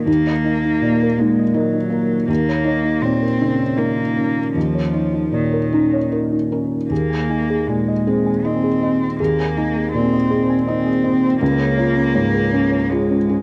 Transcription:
Already playing: felt piano A#3
0.06 felt piano D#2, cello A#3, synth pluck D#4
0.27 synth pluck D#5
0.44 felt piano D#4, synth pluck D#5
0.65 synth pluck D#4
0.82 felt piano A#2, synth pluck D#5
1.03 synth pluck A#4
1.18 cello G#3, felt piano A#3, synth pluck D#4
1.39 synth pluck D#5
1.54 cello F#3, felt piano D#4, synth pluck A#4
1.75 synth pluck D#4
1.90 felt piano A#3, synth pluck A#4
2.28 felt piano D#2, cello A#3, synth pluck D#4
2.49 synth pluck C#5
2.64 felt piano D#4, synth pluck C#5
2.85 synth pluck D#4
3.02 felt piano A#2, cello C4, synth pluck C#5
3.23 synth pluck A#4
3.39 felt piano C#3, synth pluck D#4
3.60 synth pluck C#5
3.77 cello A#3, felt piano D#4, synth pluck A#4
3.98 synth pluck D#4
4.16 felt piano C#4, synth pluck A#4
4.54 felt piano D#2, cello F3, synth pluck D#4
4.75 synth pluck C#5
4.93 felt piano D#4, synth pluck C#5
5.14 synth pluck D#4
5.32 felt piano A#2, cello D#3, synth pluck C#5
5.54 synth pluck A#4
5.72 felt piano C#4, synth pluck D#4
5.93 synth pluck C#5
6.12 felt piano D#4, synth pluck A#4
6.32 synth pluck D#4
6.52 felt piano C#4, synth pluck A#4
6.90 felt piano D#2, cello A#3, synth pluck G#4
7.10 synth pluck G#5
7.29 felt piano D#4, synth pluck G#5
7.50 synth pluck G#4
7.67 felt piano A#2, cello G#3, synth pluck G#5
7.88 synth pluck D#5
8.07 felt piano C4, synth pluck G#4
8.26 synth pluck G#5
8.45 cello C4, felt piano D#4, synth pluck D#5
8.64 synth pluck G#4
8.83 felt piano C4, synth pluck D#5
9.20 felt piano D#2, cello A#3, synth pluck G#4
9.40 synth pluck G#5
9.57 felt piano D#4, synth pluck G#5
9.77 synth pluck G#4
9.93 felt piano A#2, cello C4, synth pluck G#5
10.13 synth pluck D#5
10.31 felt piano C4, synth pluck G#4
10.50 synth pluck G#5
10.65 cello C4, felt piano D#4, synth pluck D#5
10.86 synth pluck G#4
11.04 felt piano C4, synth pluck D#5
11.40 felt piano C#2, cello A#3, synth pluck C#4
11.59 synth pluck C#5
11.78 felt piano F4, synth pluck C#5
11.97 synth pluck C#4
12.15 felt piano G#2, synth pluck C#5
12.35 synth pluck G#4
12.53 synth pluck C#4, felt piano C#4
12.72 synth pluck C#5
12.90 cello G#3, felt piano F4, synth pluck G#4
13.11 synth pluck C#4
13.29 felt piano C#4, synth pluck G#4

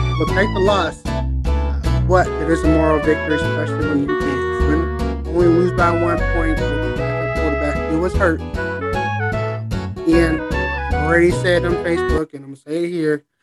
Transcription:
Already playing: upright bass B1, steel-string acoustic guitar D3 F#3 A3 C#4 F#4, accordion D6
0.14 accordion C#6
0.27 upright bass A1, steel-string acoustic guitar D3 F#3 A3 C#4 F#4 A4, accordion B5
0.54 accordion A#5
0.66 upright bass E2, steel-string acoustic guitar E3 A3 D4 E4 A4, accordion A5
0.91 muted upright bass stroke
1.05 upright bass C2, steel-string acoustic guitar E3 A3 D4 E4 A4
1.45 upright bass C#2, steel-string acoustic guitar E3 A3 D4 E4 A4
1.84 upright bass B1, steel-string acoustic guitar E3 A3 D4 E4 A4
2.24 upright bass C#2, steel-string acoustic guitar B2 E3 A3 C#4 E4 A4 B4, accordion B3, clarinet G#4
2.48 accordion A3, clarinet F#4
2.63 upright bass D2, steel-string acoustic guitar B2 E3 A3 C#4 E4 A4 B4, accordion A4, clarinet E5
2.88 accordion F#4, clarinet D5
3.02 upright bass E2, steel-string acoustic guitar B2 E3 A3 C#4 E4 A4 B4, accordion E4, clarinet C#5
3.28 accordion E4, clarinet B4
3.42 upright bass A2, steel-string acoustic guitar B2 E3 A3 C#4 E4 A4 B4
3.66 steel-string acoustic guitar A3 C#4 A4, accordion C#4, clarinet A4
3.81 upright bass F#2, steel-string acoustic guitar C#3 E3 F#3 A#3 C#4 E4 F#4 A#4, accordion C#4, clarinet A#4
4.05 accordion A#3, clarinet F#4, muted upright bass stroke
4.20 upright bass E2, steel-string acoustic guitar C#3 E3 F#3 A#3 C#4 E4 F#4 A#4
4.60 upright bass D2, steel-string acoustic guitar C#3 E3 F#3 A#3 C#4 E4 F#4 A#4
4.99 upright bass C#2, steel-string acoustic guitar C#3 E3 F#3 A#3 C#4 E4 F#4 A#4
5.25 steel-string acoustic guitar A#3 C#4 F#4
5.39 upright bass B1, steel-string acoustic guitar B2 D#3 F#3 B3 D#4 F#4 B4, accordion B3, clarinet G#4
5.66 accordion A3, clarinet F#4
5.78 upright bass G#1, steel-string acoustic guitar B2 D#3 F#3 B3 D#4 F#4 B4, accordion B4, clarinet E5
6.04 accordion F#4, clarinet D#5
6.17 upright bass F#1, steel-string acoustic guitar B2 D#3 F#3 B3 D#4 F#4 B4, accordion F#4, clarinet C#5
6.57 upright bass A1, steel-string acoustic guitar B2 D#3 F#3 B3 D#4 F#4 B4, accordion D#4
6.61 clarinet B4
6.82 steel-string acoustic guitar B3 D#4 F#4
6.96 upright bass B1, steel-string acoustic guitar E3 B3 D4 G#4 B4, accordion G#4, clarinet E5
7.35 upright bass C#2, steel-string acoustic guitar E3 B3 D4 G#4 B4
7.75 upright bass D2, steel-string acoustic guitar E3 B3 D4 G#4 B4
8.14 upright bass E2, steel-string acoustic guitar E3 B3 D4 G#4 B4
8.39 steel-string acoustic guitar B3 D4 G#4
8.53 upright bass F#2, steel-string acoustic guitar C#3 E3 F#3 A3 C#4 E4 F#4 C#5, accordion E4, clarinet B4
8.79 accordion C#4, clarinet A4
8.92 upright bass G#2, steel-string acoustic guitar C#3 E3 F#3 A3 C#4 E4 F#4 C#5, accordion C#5, clarinet G#5
9.19 accordion A4, clarinet F#5
9.32 upright bass A2, steel-string acoustic guitar C#3 E3 F#3 A3 C#4 E4 F#4 C#5, accordion A4, clarinet E5
9.71 upright bass F#2, steel-string acoustic guitar C#3 E3 F#3 A3 C#4 E4 F#4 C#5
9.96 steel-string acoustic guitar A3 C#4 F#4, muted upright bass stroke
10.11 upright bass B1, steel-string acoustic guitar B2 C#3 F#3 B3 D#4 B4, accordion F#4, clarinet C#5
10.36 accordion D#4, clarinet B4, muted upright bass stroke
10.50 upright bass C#2, steel-string acoustic guitar B2 C#3 F#3 B3 D#4 B4, accordion C#5, clarinet A5
10.75 accordion B4, clarinet G#5
10.90 upright bass D#2, steel-string acoustic guitar B2 C#3 F#3 B3 D#4 B4, accordion B4, clarinet F#5
11.29 upright bass B1, steel-string acoustic guitar B2 C#3 F#3 B3 D#4 B4
11.55 steel-string acoustic guitar F#3 B3 D#4 B4
11.69 upright bass E2, steel-string acoustic guitar E3 G#3 B3 E4 G#4, accordion B3, clarinet G#4
11.94 accordion B3, clarinet F#4
12.08 upright bass D2, steel-string acoustic guitar E3 G#3 B3 E4 G#4

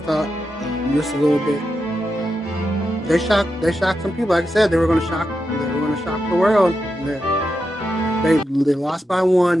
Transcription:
0.00 double bass section B1, cello section G#3, viola section D4, french horn section E4 B4, violin section B4 E5
0.21 viola section E4, violin section G#4 D5
0.41 viola section D4, violin section B4 E5
0.60 double bass section B1, cello section B3, french horn section E4 B4, viola section E4, violin section G#4 D5
0.81 viola section D4, violin section B4 E5
0.92 cello section C4
1.01 cello section D4, viola section E4, violin section G#4 D5
1.20 double bass section A1, cello section C4, viola section C4, french horn section E4 A4, violin section A4 C5
1.41 viola section E4, violin section A4 C5
1.60 cello section B3, viola section C4, violin section A4 C5
1.81 double bass section A1, cello section A3, viola section E4, french horn section E4 A4, violin section A4 C5
2.00 viola section C4, violin section A4 C5
2.21 viola section E4, violin section A4 C5
2.41 double bass section F2, cello section G3, viola section C4, french horn section F4 A4, violin section A4 F5
2.61 viola section F4, violin section C5
2.80 cello section A3, viola section C4, violin section A4 F5
3.02 double bass section D2, cello section B3, viola section D4, french horn section F4 B4, violin section B4 D5
3.22 viola section F4, violin section B4 D5
3.43 viola section D4, violin section B4 D5
3.64 double bass section E2, timpani E2, cello section E3, viola section B3, french horn section A4 B4, violin section A4
3.85 viola section E4, violin section B4
4.06 viola section B3, violin section A4
4.26 double bass section E2, timpani E2, viola section B3, violin section G#4 E5, french horn section G#4 B4
4.36 timpani E2
4.43 timpani E2, violin section B4
4.47 timpani E2, viola section E4, violin section B4
4.58 timpani E2
4.66 timpani E2, viola section B3, violin section G#4 E5
4.74 timpani E2
4.81 timpani E2
4.88 double bass section A1, cello section A2, french horn section E4, violin section A4 C5, viola section A4, oboe E5, flute E6
5.08 double bass section A1, cello section A2, french horn section D4, viola section E4, oboe D5, flute D6
5.28 double bass section A1, cello section A2, french horn section C4, viola section C4, oboe C5, flute C6
5.46 double bass section A1, cello section A2, french horn section B3, viola section A4, oboe B4, flute B5
5.67 double bass section A1, cello section A2, viola section E4
5.86 double bass section A1, cello section A2, viola section C4
6.05 double bass section C2, cello section C3, french horn section A3, viola section A4, oboe A4, violin section E5, flute A5
6.25 double bass section C2, cello section C3, viola section E4
6.44 double bass section C2, cello section C3, viola section C4
6.63 double bass section C2, cello section C3, viola section A4
6.82 double bass section C2, cello section C3, viola section E4
7.02 double bass section C2, cello section C3, viola section C4
7.21 double bass section E1, cello section E2, french horn section D4, viola section G4, violin section B4, oboe D5, flute D6
7.40 double bass section E1, cello section E2, french horn section C4, viola section E4, oboe C5, flute C6
7.59 double bass section E1, cello section E2, viola section B3, french horn section B3, oboe B4, flute B5
7.78 double bass section E1, cello section E2, french horn section A3, viola section G4, oboe A4, flute A5
7.98 double bass section E1, cello section E2, viola section E4
8.17 double bass section E1, cello section E2, viola section B3
8.36 double bass section G1, cello section G2, french horn section G3, viola section G4, oboe G4, violin section E5, flute G5

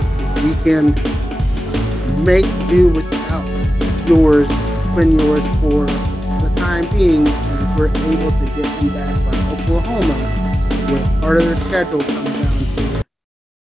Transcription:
Already playing: detuned saw bass F#1, analog synth pad A3 F#4 G#4 F#5
0.02 kick, closed hi-hat
0.19 detuned saw bass F#1, snare, closed hi-hat
0.36 snare, closed hi-hat
0.53 kick, closed hi-hat
0.71 closed hi-hat
0.79 snare
0.88 kick, closed hi-hat
0.97 snare
1.05 snare, closed hi-hat
1.14 kick
1.22 closed hi-hat
1.31 snare
1.40 detuned saw bass F#1, analog synth pad A4 C#5, kick, closed hi-hat, crash
1.48 closed hi-hat
1.57 snare, closed hi-hat, ride
1.74 detuned saw bass A1, snare, closed hi-hat
1.91 closed hi-hat, ride
2.09 wobble bass F#1, closed hi-hat
2.17 snare
2.26 kick, closed hi-hat, ride
2.35 closed hi-hat
2.43 snare, closed hi-hat
2.60 snare, closed hi-hat, ride
2.69 snare
2.78 kick, closed hi-hat
2.95 snare, closed hi-hat, ride
3.12 snare, closed hi-hat
3.29 wobble bass F#1, kick, closed hi-hat, ride
3.47 closed hi-hat
3.55 snare
3.64 kick, closed hi-hat, ride
3.81 wobble bass F#1, snare, closed hi-hat
3.90 kick
3.98 closed hi-hat, ride
4.07 snare
4.16 detuned saw bass F#1, kick, closed hi-hat
4.24 closed hi-hat
4.33 snare, closed hi-hat, ride
4.50 detuned saw bass A1, snare, closed hi-hat
4.67 closed hi-hat, ride
4.84 wobble bass F#1, closed hi-hat
4.93 snare
5.02 kick, closed hi-hat, ride
5.10 closed hi-hat
5.19 snare, closed hi-hat
5.36 snare, closed hi-hat, ride
5.45 snare
5.53 kick, closed hi-hat
5.71 wobble bass F#1, snare, closed hi-hat, ride
5.88 snare, closed hi-hat
6.05 kick, closed hi-hat, ride
6.22 wobble bass F#1, closed hi-hat
6.31 snare
6.40 kick, closed hi-hat, ride
6.57 snare, closed hi-hat
6.65 kick
6.74 closed hi-hat, ride
6.83 snare
6.91 detuned saw bass F#1, analog synth pad E5, kick, closed hi-hat
7.00 closed hi-hat
7.09 snare, closed hi-hat, ride
7.26 detuned saw bass A1, snare, closed hi-hat
7.43 closed hi-hat, ride
7.60 wobble bass F#1, closed hi-hat
7.69 snare
7.78 kick, closed hi-hat, ride
7.86 closed hi-hat
7.95 snare, closed hi-hat
8.12 snare, closed hi-hat, ride
8.21 snare
8.29 kick, closed hi-hat
8.47 snare, closed hi-hat, ride
8.64 snare, closed hi-hat
8.81 wobble bass F#1, kick, closed hi-hat, ride
8.98 closed hi-hat
9.07 snare
9.16 kick, closed hi-hat, ride
9.33 wobble bass F#1, snare, closed hi-hat
9.41 kick
9.50 closed hi-hat, ride
9.59 snare
9.67 detuned saw bass F#1, kick, closed hi-hat
9.76 closed hi-hat
9.85 snare, closed hi-hat, ride
10.02 detuned saw bass A1, snare, closed hi-hat
10.19 closed hi-hat, ride
10.36 wobble bass F#1, closed hi-hat
10.45 snare
10.53 kick, closed hi-hat, ride
10.62 closed hi-hat
10.71 snare, closed hi-hat
10.88 snare, closed hi-hat, ride
10.97 snare
11.05 kick, closed hi-hat
11.22 wobble bass F#1, snare, closed hi-hat, ride
11.40 snare, closed hi-hat
11.57 kick, snare, closed hi-hat, ride
11.61 snare, closed hi-hat
11.66 snare, closed hi-hat
11.70 snare, closed hi-hat
11.74 snare, closed hi-hat
11.91 closed hi-hat, ride
12.00 snare, closed hi-hat
12.09 snare, closed hi-hat
12.17 closed hi-hat
12.26 snare, closed hi-hat, ride
12.35 snare
12.43 detuned saw bass F#1, analog synth pad A3 F#4 G#4 C#5, kick, closed hi-hat, crash, ride
12.52 snare, closed hi-hat
12.60 kick, closed hi-hat, ride
12.78 detuned saw bass A1, snare, closed hi-hat, ride
12.95 snare, closed hi-hat, ride

